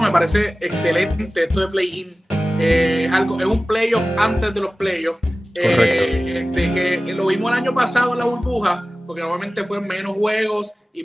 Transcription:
Already playing: G#2 D#3 G#3 B3 D#4 A#4
0.13 shaker
0.31 G#2 D#3 G#3, kick, shaker
0.51 shaker
0.70 G#2 D#3 G#3 B3 D#4 A#4, cross-stick, shaker
0.91 shaker
1.10 G#2 D#3 G#3, kick, shaker
1.30 shaker
1.50 G#2 D#3 G#3, kick, shaker
1.69 shaker
1.90 G#2 D#3 G#3
2.10 shaker
2.30 G#2 D#3 G#3 B3 D#4 A#4, cross-stick, shaker
2.51 shaker
2.70 F2 C3 G3 C4 F4 G4, kick
2.90 shaker
3.12 shaker
3.32 shaker
3.52 F2 G3, kick
3.74 shaker
3.94 F2 C3 G3 C4 F4 G4, cross-stick, shaker
4.16 shaker
4.37 F2 C3, kick
4.58 shaker
4.80 F2 C3 G3, shaker
5.02 shaker
5.23 F2 C3 G3, kick
5.45 shaker
5.67 F2 C3 G3 C4 F4 G4, cross-stick, shaker
5.90 shaker
6.13 kick
6.34 shaker
6.54 C#3
6.58 F3, kick, crash
6.64 G#3
6.69 F4 G#4
7.97 snare
8.20 snare
8.43 kick

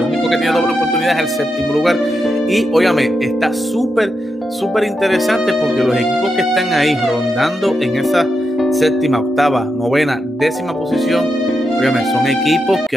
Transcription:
Already playing: A#3 C4 D4 D#4 F4 C5
0.11 F5
0.46 G5
1.18 D#5
1.87 A#3 D4 D#4 F4 C5 D5
2.24 A#3 D4 A4 C5
2.79 A#3 D4 A4 B4
2.88 C5
4.42 C5 F5
4.62 D5 G5
4.98 D5 A5
5.12 A#3 D#4 F#4 C5
5.17 D#5
5.68 A#3 D#4 F#4 C5
5.90 F5
6.26 F#5
6.98 D#5
7.62 C#5
7.67 A#3 D#4 F#4 C5 D5
8.03 C4 D#4 F#4 D5
8.58 C4 D#4 F#4 D5
10.40 D#5 A5
10.55 C5 F#5
10.75 A4 D5
10.91 A#3 C4 D#4 F4 C5 D#5
11.48 A#3 D4 D#4 F4 C5
11.67 F5
12.02 G5
12.76 D#5

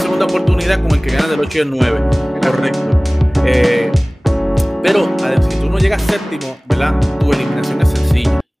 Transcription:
Already playing: E3 F#3 A3 C#4
0.29 closed hi-hat
0.47 A1, kick
0.61 closed hi-hat
0.90 kick, closed hi-hat
1.08 snare, closed hi-hat
1.19 snare, clap, closed hi-hat
1.51 closed hi-hat
1.80 B1 D3 F#3 A3 C#4, kick, closed hi-hat
2.12 kick, closed hi-hat
2.41 D3 F#3 A3 C#4, snare, clap, closed hi-hat
2.74 closed hi-hat
2.92 D2, kick
3.06 closed hi-hat
3.21 kick
3.35 D3 F#3 A3 C#4, kick, closed hi-hat
3.54 closed hi-hat
3.64 snare, clap, closed hi-hat
3.94 kick, closed hi-hat
4.24 F#1 E3 F#3 A3 C#4, kick, closed hi-hat
4.57 kick, closed hi-hat
4.85 E3 F#3 A3 C#4, snare, clap, closed hi-hat
5.19 closed hi-hat
5.37 A1, kick
5.51 closed hi-hat
5.80 kick, closed hi-hat
5.98 snare, closed hi-hat
6.09 snare, clap, closed hi-hat
6.41 closed hi-hat
6.70 B1 D3 F#3 A3 C#4, kick, closed hi-hat
7.02 kick, closed hi-hat
7.21 kick
7.31 D3 F#3 A3 C#4, snare, clap, closed hi-hat
7.64 closed hi-hat
7.82 D2, kick
7.95 closed hi-hat
8.11 kick
8.25 D3 F#3 A3 C#4, kick, closed hi-hat

